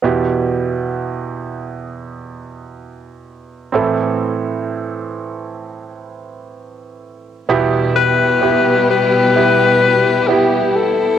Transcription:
X:1
M:4/4
L:1/8
Q:1/4=64
K:Ephr
V:1 name="Alto saxophone"
z8 | z8 | z B2 B3 G A |]
V:2 name="Grand piano"
[B,EG]8 | [CEA]8 | [B,EG]2 [B,EG]2 [B,EG]2 [B,EG]2 |]
V:3 name="Grand piano" clef=bass
[E,,B,,]8 | [A,,E,]8 | [E,,B,,]8 |]
V:4 name="String section"
z8 | z8 | [B,,G,EG]8 |]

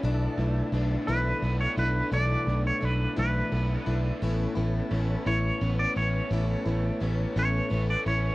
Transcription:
X:1
M:6/8
L:1/16
Q:3/8=57
K:A
V:1 name="Clean electric guitar"
z6 B3 c B2 | d3 c B2 B4 z2 | z6 c3 d c2 | z6 c3 d c2 |]
V:2 name="Tonewheel organ"
[DEA]12- | [DEA]12 | [B,CA]12- | [B,CA]12 |]
V:3 name="Steel-string acoustic guitar"
[B,,E,A,B,DE]2 [A,B,DE]2 [A,B,DE]2 [B,,E,A,B,DE]2 [A,B,DE]2 [A,B,DE]2 | [B,,E,A,B,DE]2 [A,B,DE]2 [A,B,DE]2 [B,,E,A,B,DE]2 [A,B,DE]2 [A,B,DE]2 | [A,,A,B,CE]2 [B,CE]2 [A,B,CE]2 [A,,A,B,CE]2 [A,B,CE]2 [B,CE]2 | [A,,A,B,CE]2 [B,CE]2 [A,B,CE]2 [A,,A,B,CE]2 [A,B,CE]2 [B,CE]2 |]
V:4 name="Overdriven electric guitar"
B,,2 A,2 D2 A,2 B,2 D2 | B,,2 A,2 D2 A,2 B,2 D2 | A,,2 A,2 C2 A,2 B,2 C2 | A,,2 A,2 C2 A,2 B,2 C2 |]
V:5 name="Fingered electric bass" clef=bass
B,,,2 B,,,2 B,,,2 B,,,2 B,,,2 B,,,2 | B,,,2 B,,,2 B,,,2 B,,,2 B,,,2 B,,,2 | A,,,2 A,,,2 A,,,2 A,,,2 A,,,2 A,,,2 | A,,,2 A,,,2 A,,,2 A,,,2 A,,,2 A,,,2 |]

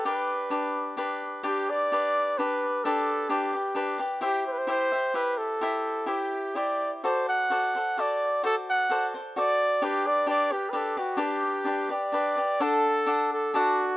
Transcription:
X:1
M:3/4
L:1/16
Q:1/4=130
K:G
V:1 name="Cavaquinho"
[DGBd]4 [DGBd]4 [DGBd]4 | [DGBd]4 [DGBd]4 [DGBd]4 | [DGBd]4 [DGBd]2 [GBd]2 [DGBd]2 [GBd]2 | [EGce]4 [EGce]2 [Gce]2 [EGce]4 |
[EGce]4 [EGce]4 [EGce]4 | [FAcd]4 [FAcd]2 [Acd]2 [FAcd]4 | [FAcd]4 [FAcd]2 [Acd]2 [FAcd]4 | [DGBd]4 [DGBd]2 [GBd]2 [DGBd]2 [GBd]2 |
[DGBd]4 [DGBd]2 [GBd]2 [DGBd]2 [GBd]2 | [K:D] [DAdf]4 [DAdf]4 [DAdf]4 |]
V:2 name="Trumpet"
B8 z4 | G2 d6 B4 | A4 G6 z2 | G2 c/2 B/2 c c4 B2 A2- |
A4 G4 d3 z | c2 f6 d4 | A2 f3- f/2 z2 z/2 d4 | G2 d2 d2 G3/2 B/2 A2 F2 |
G6 d6 | [K:D] A6 A2 F4 |]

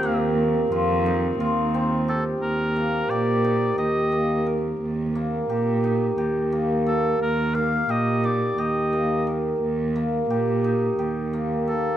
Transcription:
X:1
M:7/8
L:1/16
Q:1/4=88
K:Eb
V:1 name="Oboe"
g z8 z3 =A2 | B4 d4 e4 z2 | z12 =A2 | B2 f2 e2 d2 e4 z2 |
z12 =A2 |]
V:2 name="Hammered dulcimer"
B,4 F2 E2 F2 C2 G2 | z2 B,2 G2 E2 G2 B,2 B2 | z2 B,2 G2 E2 G2 B,2 B,2 | z2 B,2 G2 E2 G2 B,2 B2 |
z2 B,2 G2 E2 G2 B,2 B,2 |]
V:3 name="Woodwind section"
[E,B,C]12- [E,B,C]2 | z12 z2 | z12 z2 | z12 z2 |
z12 z2 |]
V:4 name="Cello" clef=bass
E,,4 F,,4 E,,6 | E,,4 B,,4 E,,6 | E,,4 B,,4 E,,6 | E,,4 B,,4 E,,6 |
E,,4 B,,4 E,,6 |]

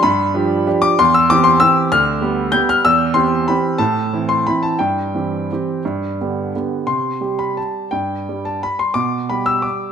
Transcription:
X:1
M:3/4
L:1/8
Q:1/4=178
K:C
V:1 name="Grand piano"
b4- b d' | c' e' d' c' e'2 | f'4 g' f' | e'2 c'2 b2 |
a3 c' b a | g6- | g4 z2 | c'3 b a2 |
g3 a b c' | d'2 b e' d'2 |]
V:2 name="Grand piano"
G,,2 [F,DG]2 [F,DG]2 | E,,2 [E,CG]2 [E,CG]2 | D,,2 [G,B,G]2 [G,B,G]2 | E,,2 [E,CG]2 [E,CG]2 |
A,,2 [E,CE]2 [E,CE]2 | G,,2 [E,CG]2 [E,CG]2 | G,,2 [D,B,G]2 [D,B,G]2 | C,2 [G,G]4 |
G,,2 [G,G]4 | B,,2 [G,G]4 |]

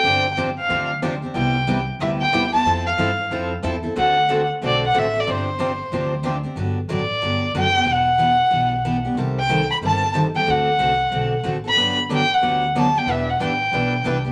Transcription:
X:1
M:4/4
L:1/8
Q:"Swing" 1/4=184
K:Gmix
V:1 name="Violin"
g2 z f2 z3 | g3 z e g2 a- | a f4 z3 | ^f3 z d f e d |
c6 z2 | [K:G] z2 d4 g2 | f6- f z | z g2 b a2 z g |
f6 z b- | b z g f2 z a g | e f g4- g z |]
V:2 name="Steel-string acoustic guitar"
[C,F,CDG] z [C,F,CDG] z [C,F,CDG] z [C,F,CDG] [CDG] | [C,G,B,EG] z [C,G,B,EG] z [C,G,B,EG] z [C,G,B,EG] [B,EG] | [F,CEA] z [F,CEA] z [F,CEA] z [F,CEA] [CEA] | [D,A,C^FA] z [D,A,CFA] z [D,A,CFA] z [D,A,CFA] [CFA] |
[C,F,CDG] z [C,F,CDG] z [C,F,CDG] z [C,F,CDG] [CDG] | [K:G] [D,F,B,DG] z [D,F,B,DG] z [D,F,B,DG] z [D,F,B,DG] [B,DG] | [E,B,DG] z [E,B,DG] z [E,B,DG] z [E,B,DG] [B,DG] | [C,_E,G,CGA] z [C,E,G,CGA] z [C,E,G,CGA] z [C,E,G,CGA] [G,CGA] |
[D,A,CFA] z [D,A,CFA] z [D,A,CFA] z [D,A,CFA] [CFA] | [D,F,B,DG] z [D,F,B,DG] z [D,F,B,DG] z [D,F,B,DG] [B,DG] | [E,B,DG] z [E,B,DG] z [E,B,DG] z [E,B,DG] [B,DG] |]
V:3 name="Steel-string acoustic guitar"
[C,F,CDG] z [C,F,CDG] z [C,F,CDG] z [C,F,CDG] z | [C,G,B,EG] z [C,G,B,EG] z [C,G,B,EG] z [C,G,B,EG] z | [F,CEA] z [F,CEA] z [F,CEA] z [F,CEA] z | [D,A,C^FA] z [D,A,CFA] z [D,A,CFA] z [D,A,CFA] z |
[C,F,CDG] z [C,F,CDG] z [C,F,CDG] z [C,F,CDG] z | [K:G] z8 | z8 | z8 |
z8 | [D,F,B,DG] z [D,F,B,DG] z [D,F,B,DG] z [D,F,B,DG] z | [E,G,DEB] z [E,G,DEB] z [E,G,DEB] z [E,G,DEB] z |]
V:4 name="Upright bass" clef=bass
G,,,4 D,,4 | C,,4 D,,2 E,,2 | F,,2 G,,2 F,,2 E,,2 | D,,4 B,,,2 A,,,2 |
G,,,4 D,,4 | [K:G] G,,,2 A,,,2 G,,,2 F,,,2 | E,,,4 B,,,4 | C,,4 G,,,4 |
D,,2 C,,2 B,,,2 A,,,2 | G,,,4 D,,4 | E,,,2 A,,,2 B,,,2 C,,2 |]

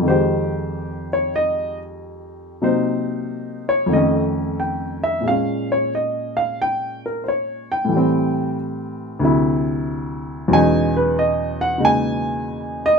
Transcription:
X:1
M:4/4
L:1/8
Q:"Swing" 1/4=93
K:Fm
V:1 name="Upright piano"
c3 d e z3 | c3 d e z g _f | f d e f g B [cd] g- | g2 z6 |
^g =B ^d ^f g3 d |]
V:2 name="Upright piano" clef=bass
[F,,E,A,G]8 | [C,_G,B,E]4 [F,,E,=A,D]4 | [B,,A,B,D]8 | [=A,,=E,G,C]4 [=D,,C,^F,=E]4 |
[=E,,=B,,^F,^G,^C^D]4 [^C,G,_B,D]4 |]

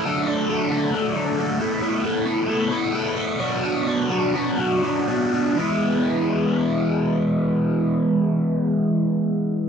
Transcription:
X:1
M:4/4
L:1/8
Q:1/4=123
K:Emix
V:1 name="Overdriven electric guitar"
[D,F,A,DA] [D,F,A,DA] [D,F,A,DA] [D,F,A,DA] [D,F,A,DA] [D,F,A,DA] [D,F,A,DA] [A,B,EA] | [A,B,EA] [A,B,EA] [A,B,EA] [A,B,EA] [A,B,EA] [A,B,EA] [A,B,EA] [B,,F,B,DF] | [B,,F,B,DF] [B,,F,B,DF] [B,,F,B,DF] [B,,F,B,DF] [B,,F,B,DF] [B,,F,B,DF] [B,,F,B,DF] [B,,F,B,DF] | [E,G,B,E]8- |
[E,G,B,E]8 |]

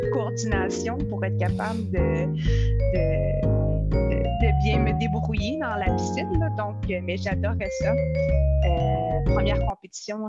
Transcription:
X:1
M:4/4
L:1/8
Q:"Swing" 1/4=124
K:Cphr
V:1 name="Vibraphone"
B6- B z | [K:Ebdor] z2 B d e3 z | d f g3 z e g | a3 z4 c |
(3d c d e f g B d f |]
V:2 name="Grand piano"
z2 [_G,B,=DFA] z4 z | [K:Ebdor] [E,A,DGB] z4 z [E,A,DGB] z | [E,A,DGB] z2 [E,A,DGd] z4 | [F,B,EAc]4- [F,B,EAc] z3 |
z6 [E,A,DGB] z |]
V:3 name="Upright bass" clef=bass
B,,2 F,,2 A,,2 _G,,2 | [K:Ebdor] E,,2 A,,,2 G,,,2 A,,,2 | B,,,2 D,,2 E,,2 F,,2 | G,,2 A,,2 G,,2 F,, z |
E,,2 D,,2 (3C,, B,,, G,,, B,,,2 |]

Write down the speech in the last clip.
de coordination pour être capable de, de, de, bien me débrouiller dans la piscine. Donc, mais j'adorais ça. première compétition,